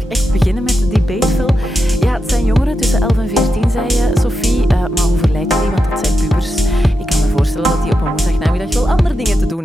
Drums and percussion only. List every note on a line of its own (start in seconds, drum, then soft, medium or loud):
0.15 open hi-hat medium
0.42 kick loud
0.69 open hi-hat medium
0.95 kick loud
1.22 open hi-hat medium
1.49 kick loud
1.76 open hi-hat medium
1.89 open hi-hat soft
2.03 kick loud
2.29 open hi-hat medium
2.56 kick loud
2.83 open hi-hat medium
3.10 kick loud
3.36 open hi-hat medium
3.63 kick loud
3.90 open hi-hat medium
4.17 kick loud
4.44 open hi-hat medium
4.70 kick loud
4.97 open hi-hat medium
5.24 kick loud
5.51 open hi-hat medium
5.78 kick loud
6.04 open hi-hat medium
6.18 open hi-hat soft
6.31 kick loud
6.58 open hi-hat medium
6.85 kick loud
7.11 open hi-hat medium
7.38 kick loud
7.65 open hi-hat medium
7.92 kick loud
8.19 open hi-hat medium
8.45 kick loud
8.72 open hi-hat medium
8.99 kick loud
9.26 open hi-hat medium